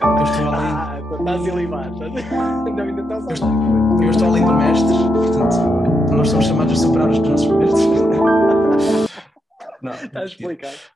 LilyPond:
<<
  \new Staff \with { instrumentName = "Grand piano" } { \time 3/4 \key d \minor \tempo 4 = 61 <d'' a'' d'''>2 <f'' g'' c''' e'''>4 | r4 <f'' a'' c''' e'''>4 r4 | r2 <e'' a'' d''' g'''>4 | }
  \new Staff \with { instrumentName = "Grand piano" } { \time 3/4 \key d \minor d,4 f4 <c' e'>4 | d,16 a,16 f16 a16 c'16 e'16 f'16 a'16 bes,,16 f,16 d16 a16 | a,,16 e,16 e16 a16 d'16 g'16 e'16 a'16 e'16 g'16 d'16 a16 | }
>>